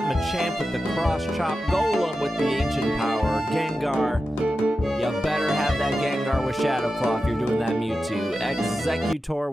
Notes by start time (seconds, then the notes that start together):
Already playing: F5 A5
0.12 E2 E5 G#5, davul low
0.28 davul high
0.36 G#3 B3 D5 F5, davul high
0.41 E4 G#4
0.50 davul high
0.58 B1 B4 E5, davul high
0.73 davul high
0.84 G#3 B3 E4 G#4 C#5 E5, davul high
0.95 davul high
1.04 E2 B4 D5, davul low
1.17 davul high
1.27 G#3 B3 E4 G#4, davul high
1.39 davul high
1.47 G#3 B3 E4 G#4 C#5 E5, davul high
1.59 davul high
1.67 D2 F5 A5, davul low
1.92 A3 D4 F4 A4 D5 F5, davul high
2.03 davul high
2.13 A1 D5 F5, davul high
2.27 davul high
2.37 A3 D4 F4 A4 C#5 E5, davul high
2.51 davul high
2.59 D2 D5 F5, davul low
2.71 davul high
2.81 A3 D4 F4 A4 C#5 E5, davul high
2.92 davul high
3.00 A3 D4 F4 A4 D5 F5, davul high
3.19 D2 A5, davul low
3.23 F5
3.48 A3 D4 F4 A4, davul high
3.59 davul high
3.69 A1, davul high
3.94 A3 D4 F4 A4, davul high
4.05 davul high
4.14 D2, davul low
4.26 davul high
4.38 A3 D4 F4 A4, davul high
4.48 davul high
4.58 A3 D4 F4 A4, davul high
4.78 C#2 G#4, davul low
4.83 C#5
5.03 G#3 C#4 E4 G#4 A#4 D5, davul high
5.14 davul high
5.23 G#1 E5, davul high
5.28 C#5
5.36 davul high
5.49 G#3 C#4 E4 G#4 F5, davul high
5.53 D5
5.59 davul high
5.69 C#2 C#5 E5, davul low
5.80 davul high
5.92 G#3 C#4 E4 G#4 D5 F5, davul high
6.03 davul high
6.12 G#3 C#4 E4 G#4 C#5 E5, davul high
6.31 D2 A4 D5, davul low
6.46 davul high
6.57 A3 D4 F4 A4, davul high
6.70 davul high
6.76 A1, davul high
6.92 davul high
7.04 A3 D4 F4 A4, davul high
7.14 davul high
7.23 D2, davul low
7.47 A3 D4 F4 A4, davul high
7.59 davul high
7.66 A3 D4 F4 A4, davul high
7.80 davul high
7.87 E2 G#4 C#5
8.07 C#5 E5
8.12 G#3 B3 E4 G#4 B4 D5
8.32 B1 B4 E5
8.58 G#3 B3 E4 G#4 D5 F5
8.78 E2 B4 E5
9.00 G#3 B3 E4 G#4 D5 F5